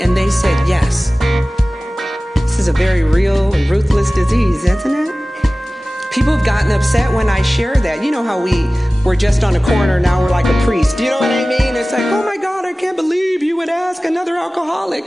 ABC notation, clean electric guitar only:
X:1
M:4/4
L:1/8
Q:"Swing 16ths" 1/4=78
K:Bbm
V:1 name="Clean electric guitar"
z [B,DFB] z [B,DFB] z [B,EGB] z [B,EGB] | z [B,DFB] z6 | z8 | z [B,DFB] z [B,DFB] z [B,EGB] z [B,EGB] |]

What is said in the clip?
And they said yes. This is a very real and ruthless disease, isn't it? People have gotten upset when I share that. You know how we were just on a corner, now we're like a priest. Do you know what I mean? It's like, oh my God, I can't believe you would ask another alcoholic.